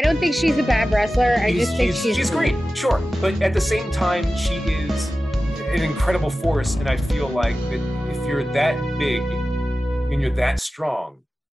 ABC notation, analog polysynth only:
X:1
M:4/4
L:1/16
Q:1/4=136
K:Bmix
V:1 name="Analog polysynth"
B4 d2 d2 d4 z2 e2 | c2 B2 G8- G2 z2 | c4 e2 e2 c4 d2 c2- | c12- c2 z2 |
B z2 B12- B- | B16 |]